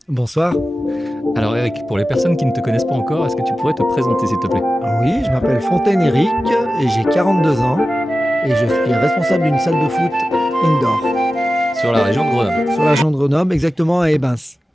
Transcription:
0.51 0.72 D4 medium
0.51 0.73 F4 medium
0.51 0.73 A4 loud
0.51 0.68 D5 medium
0.73 1.02 A5 medium
0.82 1.09 D4 medium
0.82 1.10 F4 medium
0.82 1.11 C5 medium
1.04 1.19 A5 medium
1.23 1.77 D4 medium
1.23 1.77 F4 medium
1.23 1.78 A4 medium
1.23 1.32 G5 medium
1.35 1.50 F5 medium
1.55 1.93 E5 medium
1.95 2.11 D5 medium
2.14 2.55 C4 loud
2.14 2.56 F4 medium
2.14 2.56 A#4 loud
2.14 2.32 C5 medium
2.36 2.65 F5 medium
2.67 2.83 E5 medium
2.76 3.03 C4 medium
2.76 3.04 F4 medium
2.76 3.05 C5 medium
2.88 2.95 F5 medium
2.98 3.13 G5 medium
3.16 3.57 C4 medium
3.16 3.58 F4 medium
3.16 3.58 A#4 medium
3.16 3.34 A5 medium
3.38 3.54 G5 medium
3.59 3.74 A5 medium
3.78 3.98 C4 medium
3.78 3.99 F4 medium
3.78 4.00 A#4 loud
3.78 3.95 A#5 medium
3.99 4.28 C6 medium
4.08 4.36 C4 medium
4.08 4.36 F4 medium
4.08 4.37 C5 medium
4.30 4.46 C6 medium
4.49 5.03 C4 medium
4.49 5.04 F4 medium
4.49 5.04 A#4 medium
4.49 4.58 A5 medium
4.61 4.77 G5 medium
4.82 5.20 F5 medium
5.22 5.38 E5 medium
5.41 5.82 A#3 medium
5.41 5.82 G4 medium
5.41 5.83 A4 loud
5.41 5.58 D5 medium
5.63 5.92 G5 medium
5.94 6.09 F5 medium
6.02 6.29 A#3 medium
6.02 6.30 G4 medium
6.02 6.31 A#4 medium
6.14 6.22 G5 medium
6.24 6.40 A5 medium
6.43 6.84 A#3 medium
6.43 6.84 G4 medium
6.43 6.85 C5 medium
6.43 6.60 A#5 medium
6.65 6.80 A5 medium
6.85 7.01 G5 medium
7.04 7.25 D4 medium
7.04 7.26 F4 medium
7.04 7.26 A4 loud
7.04 7.21 D5 medium
7.26 7.55 A5 medium
7.35 7.62 D4 medium
7.35 7.63 F4 medium
7.35 7.64 C5 medium
7.57 7.72 A5 medium
7.76 8.30 D4 medium
7.76 8.30 F4 medium
7.76 8.31 A4 medium
7.76 7.85 G5 medium
7.88 8.03 F5 medium
8.08 8.46 E5 medium
8.48 8.64 D5 medium
8.67 9.08 C4 loud
8.67 9.09 F4 medium
8.67 9.09 A#4 loud
8.67 8.85 C5 medium
8.89 9.18 F5 medium
9.20 9.36 E5 medium
9.29 9.56 C4 medium
9.29 9.57 F4 medium
9.29 9.58 C5 medium
9.41 9.48 F5 medium
9.51 9.66 G5 medium
9.70 10.10 C4 medium
9.70 10.11 F4 medium
9.70 10.11 A#4 medium
9.70 9.87 A5 medium
9.91 10.07 G5 medium
10.12 10.27 A5 medium
10.31 10.52 C4 medium
10.31 10.52 F4 medium
10.31 10.53 A#4 loud
10.31 10.48 A#5 medium
10.52 10.81 C6 medium
10.61 10.89 C4 medium
10.61 10.89 F4 medium
10.61 10.90 C5 medium
10.83 10.99 C6 medium
11.02 11.56 C4 medium
11.02 11.57 F4 medium
11.02 11.57 A#4 medium
11.02 11.11 A5 medium
11.15 11.30 G5 medium
11.35 11.73 F5 medium
11.75 11.91 E5 medium
11.94 12.35 A#3 medium
11.94 12.35 G4 medium
11.94 12.36 A4 loud
11.94 12.11 D5 medium
12.16 12.45 G5 medium
12.47 12.62 F5 medium
12.55 12.82 A#3 medium
12.55 12.83 G4 medium
12.55 12.84 A#4 medium
12.67 12.75 G5 medium
12.77 12.93 A5 medium
12.77 reverse cymbal medium
12.96 13.02 A#3 medium
12.96 13.02 G4 medium
12.96 13.02 A#5 medium

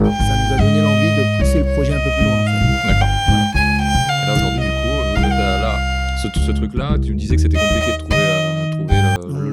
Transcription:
0.07 0.61 G5 medium
0.20 0.60 G#1 medium
0.59 1.36 G#2 medium
0.59 1.42 D#5 medium
1.39 2.17 C2 medium
1.39 1.66 C#5 medium
1.66 1.92 C#5 medium
1.93 2.48 D#5 medium
2.21 2.62 G#2 medium
2.46 3.03 F5 medium
2.61 2.74 C2 medium
2.89 3.14 G1 medium
3.01 3.55 G5 loud
3.28 3.41 G#2 medium
3.54 3.96 C#2 medium
3.54 3.80 G#5 medium
3.82 4.10 G5 loud
3.95 4.33 C#3 medium
4.08 4.60 F5 medium
4.36 5.12 C2 medium
4.61 5.17 D#5 medium
5.16 6.20 C2 medium
5.16 5.24 F5 medium
5.23 5.32 G5 medium
5.31 5.68 F5 medium
5.68 6.45 F5 medium
6.36 6.62 C#2 medium
6.77 6.89 C#3 medium
6.89 7.17 C2 medium
7.17 7.29 D2 medium
7.30 7.55 D#2 medium
7.55 7.81 D#5 medium
7.70 8.12 D#2 medium
7.82 7.94 D#5 medium
8.10 8.87 D#3 medium
8.10 8.60 D#5 medium
8.90 9.16 G2 medium
8.90 9.16 G5 loud

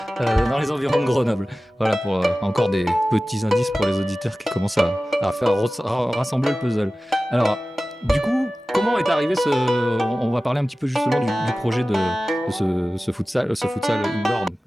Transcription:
0.08 0.14 G3 soft
0.16 0.21 G3 soft
0.23 0.29 G3 medium
0.27 0.82 G4 medium
0.31 0.37 G3 soft
0.38 0.44 G3 medium
0.46 0.52 G3 medium
0.89 2.23 B2 soft
0.89 0.95 D5 medium
0.93 1.80 B4 medium
1.85 1.92 G5 medium
1.93 2.22 E5 medium
2.22 4.13 D3 medium
2.22 2.54 D5 medium
2.58 2.86 B4 medium
2.87 3.31 A4 medium
3.51 3.74 B4 medium
3.75 3.82 E5 medium
3.82 4.42 D5 loud
4.46 4.77 E5 medium
4.77 6.78 D3 medium
4.77 5.10 D5 loud
5.13 5.43 D5 medium
5.46 5.76 B4 medium
5.76 5.92 A4 medium
6.13 6.43 D5 medium
6.44 7.39 E3 medium
6.44 7.08 E5 medium
7.12 7.42 G5 medium
7.40 9.32 E3 medium
7.45 7.74 E5 medium
7.78 8.06 E5 medium
8.10 8.53 D5 medium
8.69 10.63 B2 medium
8.75 9.02 B4 medium
9.06 9.33 D5 medium
9.37 9.50 B4 medium
9.52 9.66 A4 medium
9.68 9.97 B4 medium
10.00 10.94 G4 medium
10.96 11.12 D4 medium
11.12 11.28 B3 medium
11.28 13.26 A2 soft
11.28 11.50 A3 medium
11.48 11.71 G3 medium
11.72 11.94 B3 medium
11.94 12.26 A3 medium
12.28 12.58 E3 medium
12.58 13.22 G3 medium
13.62 13.80 B3 medium
13.83 14.01 D4 medium
14.04 14.22 E4 medium
14.25 14.43 G4 medium

